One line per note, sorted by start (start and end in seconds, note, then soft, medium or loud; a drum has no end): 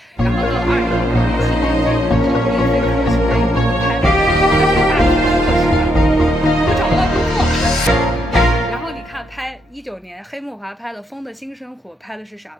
0.18 0.26 A#1 soft
0.18 4.06 A#1 medium
0.18 3.99 A#2 soft
0.18 0.34 A#2 medium
0.18 3.98 F3 medium
0.18 0.34 A#3 medium
0.18 3.99 A#3 medium
0.18 3.99 C#4 medium
0.18 1.11 F4 medium
0.18 0.28 C#5 soft
0.18 0.65 C#5 soft
0.18 1.11 F5 medium
0.18 taiko medium
0.42 0.50 A#1 soft
0.42 0.58 A#2 soft
0.42 0.58 A#4 soft
0.42 0.51 C#5 soft
0.67 0.75 A#1 soft
0.67 0.82 A#3 medium
0.67 0.82 F4 medium
0.67 2.09 C5 medium
0.67 0.77 C#5 soft
0.91 0.99 A#1 soft
0.91 1.06 A#2 medium
0.91 1.06 A#4 soft
0.91 1.00 C#5 soft
1.14 1.22 A#1 medium
1.14 1.30 A#2 medium
1.14 1.30 A#3 medium
1.14 2.11 D#4 medium
1.14 1.24 C#5 soft
1.14 2.09 D#5 medium
1.39 1.47 A#1 soft
1.39 1.54 A#2 medium
1.39 1.53 A#4 soft
1.39 1.49 C#5 soft
1.63 1.71 A#1 medium
1.63 1.77 A#2 medium
1.63 1.77 C#4 medium
1.63 1.71 C#5 soft
1.86 1.95 A#1 soft
1.86 2.02 A#2 soft
1.86 1.94 C#5 medium
2.10 2.19 A#1 medium
2.10 2.26 A#2 medium
2.10 2.25 A#3 medium
2.10 3.05 C#4 medium
2.10 2.58 A#4 soft
2.10 3.07 C#5 medium
2.10 2.20 C#5 soft
2.10 taiko medium
2.35 2.43 A#1 medium
2.35 2.50 A#2 medium
2.35 2.49 A#4 medium
2.35 2.43 C#5 medium
2.58 2.67 A#1 medium
2.58 2.74 A#3 medium
2.58 2.73 F4 medium
2.58 3.53 A#4 medium
2.58 2.67 C#5 medium
2.82 2.91 A#1 medium
2.82 2.98 A#2 medium
2.82 2.97 A#4 medium
2.82 2.90 C#5 medium
3.05 3.15 A#1 medium
3.05 3.22 A#2 medium
3.05 3.79 A#3 medium
3.05 3.21 A#3 medium
3.05 3.79 A#4 medium
3.05 3.13 C#5 soft
3.05 taiko medium
3.31 3.39 A#1 medium
3.31 3.46 A#2 medium
3.31 3.46 A#4 medium
3.31 3.39 C#5 medium
3.55 3.63 A#1 medium
3.55 3.69 A#2 medium
3.55 3.70 C#4 medium
3.55 4.02 C#5 medium
3.55 3.64 C#5 medium
3.79 3.87 A#1 medium
3.79 3.93 A#2 medium
3.79 3.89 C#5 medium
4.02 7.88 D#1 medium
4.02 4.11 D#2 medium
4.02 4.18 D#2 medium
4.02 7.59 A#2 medium
4.02 4.18 D#3 medium
4.02 7.59 F3 medium
4.02 7.59 A#3 medium
4.02 7.63 D#4 medium
4.02 4.95 G4 loud
4.02 4.50 D#5 medium
4.02 4.13 F5 medium
4.02 4.95 G5 medium
4.02 taiko medium
4.27 4.35 D#2 medium
4.27 4.42 D#2 medium
4.27 4.42 F4 medium
4.27 4.36 F5 medium
4.51 4.60 D#2 medium
4.51 4.66 D#3 medium
4.51 4.66 D#4 medium
4.51 4.99 A#4 medium
4.51 4.60 F5 medium
4.75 4.83 D#2 medium
4.75 4.90 D#2 medium
4.75 4.90 F4 medium
4.75 4.85 F5 medium
4.75 taiko low-mid soft
4.99 5.14 D#2 loud
4.99 5.08 D#2 medium
4.99 5.14 D#3 medium
4.99 5.95 F4 medium
4.99 5.47 C5 medium
4.99 5.95 F5 medium
4.99 5.08 F5 medium
4.99 taiko medium
5.23 5.38 D#2 medium
5.23 5.32 D#2 medium
5.23 5.38 F4 medium
5.23 5.32 F5 medium
5.46 5.56 D#2 medium
5.46 5.62 D#2 medium
5.46 5.62 A#3 medium
5.46 5.94 A#4 medium
5.46 5.54 F5 medium
5.46 taiko low-mid medium
5.71 5.79 D#2 medium
5.71 5.86 D#2 medium
5.71 5.80 F5 medium
5.71 taiko low-mid soft
5.95 6.03 D#2 medium
5.95 6.10 D#2 medium
5.95 6.10 D#3 loud
5.95 7.60 D#4 medium
5.95 6.37 A#4 medium
5.95 7.60 D#5 medium
5.95 6.04 F5 medium
5.95 taiko medium
5.95 reverse cymbal medium
6.19 6.27 D#2 medium
6.19 6.34 D#2 medium
6.19 6.34 F4 medium
6.19 6.28 F5 soft
6.43 6.51 D#2 medium
6.43 6.58 D#3 medium
6.43 6.58 D#4 medium
6.43 6.66 D#5 medium
6.43 6.53 F5 medium
6.67 6.76 D#2 medium
6.67 6.82 D#2 medium
6.67 6.82 F4 medium
6.67 6.92 C#5 medium
6.67 6.75 F5 soft
6.67 taiko low-mid medium
6.91 6.99 D#2 medium
6.91 7.06 D#2 loud
6.91 7.06 D#3 medium
6.91 7.16 C5 medium
6.91 6.99 F5 medium
6.91 taiko medium
7.15 7.23 D#2 medium
7.15 7.30 D#2 medium
7.15 7.30 F4 medium
7.15 7.40 A#4 medium
7.15 7.24 F5 soft
7.39 7.54 D#2 medium
7.39 7.48 D#2 medium
7.39 7.54 A#3 medium
7.39 7.63 C5 medium
7.39 7.47 F5 medium
7.39 taiko low-mid medium
7.63 7.71 D#2 medium
7.63 7.79 D#2 medium
7.63 7.87 C#5 medium
7.63 7.72 F5 medium
7.63 taiko low-mid medium
7.86 8.01 A#1 medium
7.86 8.01 A#1 loud
7.86 8.07 A#2 medium
7.86 8.07 F3 medium
7.86 8.07 A#3 medium
7.86 8.07 C#4 medium
7.86 8.01 C#4 medium
7.86 8.01 F4 medium
7.86 8.00 A#4 medium
7.86 8.01 F5 medium
7.86 taiko loud
7.86 impact medium
8.35 8.62 A#1 loud
8.35 8.62 C#4 medium
8.35 8.62 F4 medium
8.35 8.62 A#4 loud
8.35 8.62 A#4 medium
8.35 8.62 F5 medium
8.35 taiko loud